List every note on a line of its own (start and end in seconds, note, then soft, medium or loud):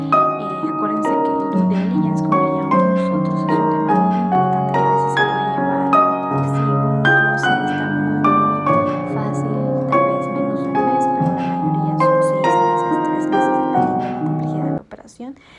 0.00 1.48 G#2 soft
0.00 1.55 D#3 soft
0.00 0.44 C#4 soft
0.00 0.11 G#4 soft
0.00 0.15 G#5 medium
0.12 0.91 F#4 soft
0.12 1.04 D#5 soft
0.12 1.07 D#6 medium
0.63 1.36 D#4 soft
1.05 1.52 C#4 soft
1.05 2.29 A#4 soft
1.05 2.32 A#5 medium
1.53 2.70 F#2 soft
1.94 2.58 D#3 soft
2.32 2.70 C#4 soft
2.32 2.70 F#4 soft
2.32 2.70 C#5 soft
2.32 2.73 C#6 medium
2.71 3.86 F#2 soft
2.71 3.46 C5 medium
2.71 3.50 C6 medium
3.12 3.74 D#3 soft
3.49 3.86 D#4 soft
3.49 3.86 G#4 soft
3.49 3.87 A#4 soft
3.49 3.89 A#5 medium
3.89 6.29 F#2 soft
3.89 4.28 G#4 medium
3.89 4.31 G#5 medium
4.32 5.03 C#3 soft
4.32 4.74 F#4 soft
4.32 4.76 F#5 medium
4.74 5.43 F#4 soft
4.74 5.16 A#4 medium
4.74 5.18 A#5 medium
5.17 5.81 G#4 soft
5.17 5.91 G#5 medium
5.17 5.94 G#6 medium
5.58 6.17 C#4 soft
5.93 6.33 F#4 soft
5.93 7.04 D#5 medium
5.93 7.07 D#6 medium
6.31 7.42 C#2 soft
6.68 7.30 C#3 soft
7.05 7.42 F4 soft
7.05 7.42 G#4 soft
7.05 7.43 G5 medium
7.05 7.45 G6 medium
7.43 8.64 G1 medium
7.43 8.22 F#5 medium
7.43 8.25 F#6 medium
7.87 8.51 D3 soft
8.24 8.64 D4 soft
8.24 8.64 G4 soft
8.24 8.64 D5 medium
8.24 8.67 D6 medium
8.66 11.17 A#1 soft
8.66 9.89 C#5 medium
8.66 9.91 C#6 medium
9.10 9.77 C#3 soft
9.54 10.20 C4 soft
9.92 10.61 F4 soft
9.92 10.74 C#5 medium
9.92 10.77 C#6 medium
10.36 11.04 C#4 soft
10.75 11.20 C4 soft
10.75 11.99 G#4 soft
10.75 12.02 G#5 medium
11.20 13.73 F2 soft
11.62 12.30 D#3 soft
12.00 12.73 C4 soft
12.00 12.43 C5 medium
12.00 12.46 C6 medium
12.44 13.16 F4 soft
12.44 13.29 A#4 medium
12.44 13.32 A#5 medium
12.91 13.59 D#4 soft
13.32 13.77 C4 soft
13.32 13.73 G4 medium
13.32 13.76 G5 medium
13.74 14.78 B1 soft
13.74 14.78 F#4 soft
13.74 14.78 F#5 soft
14.20 14.78 D#3 soft
14.62 14.78 C#4 soft